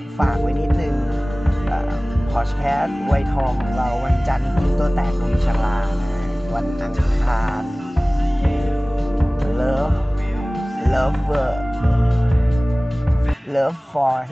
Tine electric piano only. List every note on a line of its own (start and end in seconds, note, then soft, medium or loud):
0.00 0.16 A#2 medium
0.00 0.17 A#3 medium
0.00 0.18 A4 medium
0.00 0.18 C5 medium
0.00 0.19 D5 medium
0.19 4.03 G3 medium
0.19 4.04 D4 medium
0.19 4.05 A4 medium
0.23 4.05 A#4 medium
0.23 4.06 F5 medium
4.54 8.39 F3 medium
4.54 8.39 F4 medium
4.54 8.40 A4 medium
4.59 8.41 C5 medium
4.59 8.42 D5 medium
7.48 7.93 G5 medium
7.96 8.41 F5 medium
8.42 11.78 G3 medium
8.42 11.78 D4 medium
8.42 11.79 A4 medium
8.46 11.80 A#4 medium
8.46 11.81 F5 medium
11.80 13.34 A#2 medium
11.80 13.34 A#3 medium
11.80 13.34 A4 medium
11.85 13.34 C5 medium
11.85 13.34 D5 medium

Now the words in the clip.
ฝากไว้นิดนึงพอดแคสต์ไวยทองของเราวันจันทร์กินตัวแตกกับวิชลานะวันอังคาร Love Lover Love for